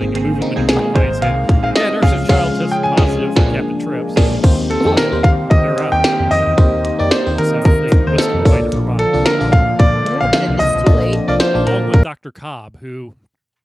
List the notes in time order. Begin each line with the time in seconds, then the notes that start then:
Already playing: G#1 D#3 G#3 A#3 C4 G#4
0.02 muted clean electric guitar stroke
0.14 D#3 A#3 C4 G#4, closed hi-hat
0.41 D#3 A#3 C4 D#4, muted clean electric guitar stroke, closed hi-hat
0.56 C2 D#3 A#3 C4 G#4
0.68 G#4, muted clean electric guitar stroke, snare, closed hi-hat, tambourine
0.83 muted clean electric guitar stroke
0.94 G#1 D#3 A#3 C4 G#4 C5, kick, closed hi-hat
1.10 muted clean electric guitar stroke
1.21 C2 D#3 A#3 C4 G#4 F5, closed hi-hat
1.36 muted clean electric guitar stroke
1.48 A#1, muted clean electric guitar stroke, kick, closed hi-hat
1.63 D#3 A#3 C4 G#4 F5
1.75 D#5, muted clean electric guitar stroke, snare, closed hi-hat, tambourine
1.90 muted clean electric guitar stroke
2.02 C#2 C#3 E3 G#3 C#4 F4 G#4 F5, kick, closed hi-hat
2.08 F3
2.17 muted clean electric guitar stroke
2.29 C#2 G#3 C#4 F4 G#4 F5, kick, snare, crash
2.35 F3
2.71 G5
2.83 G#5
2.97 C#2 F3 G#3 C#4 F4 G#4, kick, snare
3.36 A#1 F3 G#3 A#3 D4 G#4, kick, snare
4.16 A#1 F3 A#3 D4 G#4, kick, snare, crash
4.43 D#2 D#3 A#3 C4 D#4 G4 C5, kick, closed hi-hat, crash
4.70 A4, closed hi-hat
4.85 F2 A#3 C4 D#4 G4 C5
4.97 A#4, snare, closed hi-hat, tambourine
5.11 D#2 A#3 C4 D#4 G4 C5
5.23 D#3 F5, kick, closed hi-hat
5.50 D#3 D#5, kick, closed hi-hat
5.78 closed hi-hat
5.92 D#2 G5
6.04 snare, closed hi-hat, tambourine
6.19 F2
6.31 F2 D#5, open hi-hat
6.46 E2
6.57 D#2 A#3 C4 D#4 G4 C5, kick, closed hi-hat
6.85 closed hi-hat
6.99 F2 A#3 C4 D#4 G4 D5 D#5
7.11 C5, snare, closed hi-hat, tambourine
7.26 D#2 A#3 C4 D#4 G4 C5
7.38 D#3 A#4, closed hi-hat
7.65 D#3 A#4, kick, closed hi-hat
7.92 kick, closed hi-hat
8.07 D#2 C5
8.18 A4, snare, closed hi-hat, tambourine
8.33 F2
8.45 A#1 D3 F3 A#3 D4 F4 A4 C#5, kick, open hi-hat
8.53 D5
8.60 B1
8.72 A#1, closed hi-hat
8.99 A4, closed hi-hat
9.13 C2 A#3 D4 F4 A4 D5
9.25 A#4, snare, closed hi-hat, tambourine
9.40 A#1 A#3 D4 F4 A4 D5
9.52 A#2 F5, kick, closed hi-hat
9.79 A#2 D5, kick, closed hi-hat
10.06 closed hi-hat
10.20 A#1 F5
10.33 snare, closed hi-hat, tambourine
10.48 C2
10.59 C2 C4 D#5, open hi-hat
10.74 B1
10.86 A#1 A#3 D4 F4 A4 D5, kick, closed hi-hat
11.13 closed hi-hat
11.28 C2 A#3 D4 F4 A4 D5 F5
11.40 C5, snare, closed hi-hat, tambourine
11.54 A#1 A#3 D4 F4 D5 A5
11.66 A#2 A#4, closed hi-hat
11.93 A#2 A#4, kick, closed hi-hat